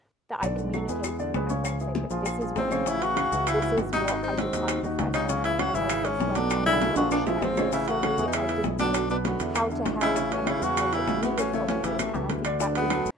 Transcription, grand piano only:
0.43 D3 D4 D5
0.74 F#3 F#4 A4
0.89 G#3 G#4 B4
1.19 D3 D4 D5
1.34 G#3 G#4 B4
1.50 C#3 C#4 C#5
1.81 E3 E4 G#4
2.11 F3 F4 G#4
2.41 F3 F4 G#4
2.71 C#3 C#4 C#5
2.87 C#3 C#4 C#5
3.01 E3 E4 F#4
3.17 C#3 C#4 C#5
3.32 E3 E4 F#4
3.62 E3 E4 F#4
3.92 D#3 D#4 F#4
4.22 C3 C4 C5
4.38 D#3 D#4 F#4
4.53 D#3 D#4 F#4
4.83 D#3 D#4 F#4
5.14 C#3 C#4 C#5
5.29 C#3 C#4 C#5
5.44 E3 E4 G#4
5.59 C#3 C#4 C#5
5.74 E3 E4 G#4
6.04 E3 E4 G#4
6.35 F#3 F#4 A4
6.66 D3 D4 D5
6.81 F#3 F#4 A4
6.96 F3 F4 G#4
7.27 F3 F4 G#4
7.57 C#3 C#4 C#5
7.73 C#3 C#4 C#5
7.88 E3 E4 G#4
8.03 C#3 C#4 C#5
8.18 E3 E4 G#4
8.49 E3 E4 G#4
8.80 D3 D4 F#4
9.10 B2 B3 B4
9.25 D3 D4 F#4
9.41 D3 D4 E4
9.71 D3 D4 E4
10.01 C#3 C#4 C#5
10.17 C#3 C#4 C#5
10.32 E3 E4 F#4
10.47 C#3 C#4 C#5
10.62 E3 E4 F#4
10.92 E3 E4 F#4
11.22 E3 E4 F#4
11.53 C#3 C#4 C#5
11.68 E3 E4 F#4
11.84 E3 E4 G4
12.15 E3 E4 G4
12.45 D3 D4 D5
12.61 D3 D4 D5
12.90 F#3 F#4 A4

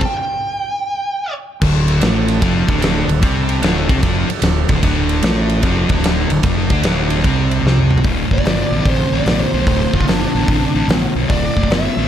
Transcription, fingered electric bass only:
1.62 D1
2.01 A1
2.42 F1
2.68 D1
3.08 D1
3.23 C2
3.62 D1
3.89 C2
4.03 F1
4.29 muted fingered electric bass stroke
4.42 D1
4.69 D1
4.83 D1
5.23 A1
5.63 F1
5.89 D1
6.30 D1
6.43 F1
6.70 D2
6.84 D1
7.25 C2
7.63 C2
8.04 D1
8.31 F#1
8.45 F#1
8.71 A1
8.85 A1
9.12 A1
9.26 A1
9.53 B1
9.67 D1
9.93 F#1
10.07 F#1
10.35 A1
10.48 A1
10.75 A1
10.88 A1
11.15 B1
11.30 D1
11.57 F#1
11.70 F#1
11.97 A1

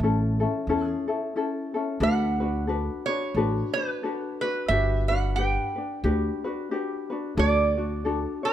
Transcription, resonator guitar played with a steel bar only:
Already playing: A4
0.83 G#4
2.03 F#5
3.06 C#5
3.74 B4
4.41 B4
4.68 E5
5.08 F#5
5.36 G5
7.39 D5
8.45 B4

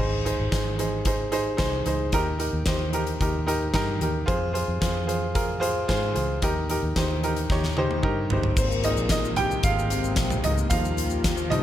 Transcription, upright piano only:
Already playing: G#2 D#4 G#4 C5
0.25 D#4 G#4 C5
0.51 D#4 G#4 C5
0.78 D#4 G#4 C5
1.06 D#4 G#4 C5
1.32 D#4 G#4 C5
1.57 D#4 G#4 C5
1.86 D#4 G#4 C5
2.13 D#3 D#4 G4 A#4
2.39 D#4 G4 A#4
2.67 D#4 G4 C5
2.93 D#4 G4 A#4
3.21 D#4 G4 A#4
3.47 D#4 G4 A#4
3.74 D#4 G4 A#4
4.00 D#4 G4 A#4
4.26 F4 G#4 C5
4.53 F4 G#4 C5
4.81 F4 G#4 C5
5.07 F4 G#4 C5
5.34 F4 G#4 A#4
5.60 F4 G#4 C5
5.88 F4 G#4 C5
6.14 F4 G#4 C5
6.43 D#3 D#4 G4 A#4
6.69 D#4 G4 A#4
6.96 D#4 G4 C5
7.23 D#4 G4 A#4
7.50 D#4 G4 C#5
7.77 D#4 G4 C5
8.03 D#4 G4 A#4
8.31 D#4 G4 C5
8.58 C4 C5
8.84 G#3 A#3 C4 D#4 D#5
9.11 D#4 D#5
9.37 G4 G5
9.64 F4 F5
10.44 D#4 D#5
10.70 F3 G3 D#4 F4 F5
11.50 F3 G3 D#4 D#5

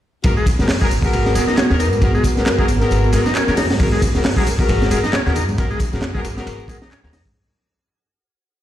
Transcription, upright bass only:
0.24 G#1
0.59 G#2
0.69 F#2
0.91 G#1
1.13 G#1
1.35 G#2
1.70 D#2
1.93 G#2
2.02 G#1
2.37 G#2
2.46 F#2
2.69 G#1
2.91 G#1
3.14 G#2
3.48 D#2
3.71 G#2
3.80 G#1
4.16 G#2
4.25 F#2
4.47 G#1
4.69 G#1
4.91 G#2
5.26 D#2
5.48 G#2
5.58 G#1
5.93 G#2
6.02 F#2
6.24 G#1
6.47 G#1
6.68 G#2
7.04 D#2
7.25 G#2

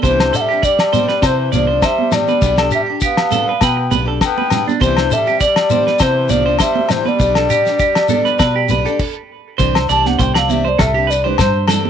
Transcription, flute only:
0.05 C5
0.36 F#5
0.41 E5
0.64 D5
1.25 C5
1.55 D5
1.85 E5
2.14 D5
2.74 E5
3.04 F5
3.62 G5
4.23 G5
4.82 C5
5.13 E5
5.40 D5
6.02 C5
6.30 D5
6.60 E5
6.91 C5
7.08 D5
9.91 A5
10.06 F#5
10.21 G5
10.37 F5
10.50 E5
10.68 D5
10.81 E5
11.10 D5
11.28 B4
11.40 C5

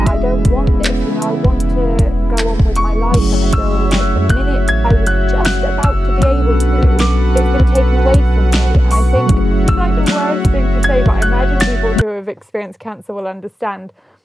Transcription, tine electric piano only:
0.03 G#3 B3 C#4
0.08 E4 G#4
3.11 F#3 G#3 C#4
3.16 A3 E4 G#4
6.19 F#3 B3 C#4
6.24 D4 A4
9.26 F#3 A3 C#4
9.31 E4 G#4
11.96 G#3 B3

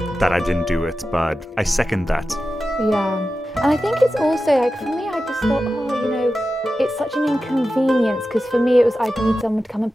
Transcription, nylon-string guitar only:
Already playing: F3
0.39 F4 B4 D5
1.03 F4 B4 D5
1.65 E3
2.29 D4 E4 G#4
2.92 D4 E4 G#4
3.56 B2
4.19 D4 E4 G#4
4.80 D4 E4 G#4
5.42 A3
6.03 A4 B4 C5
6.64 A4 B4 C5
7.27 E3
7.87 A4 C5
8.52 A4 C5
9.17 A3

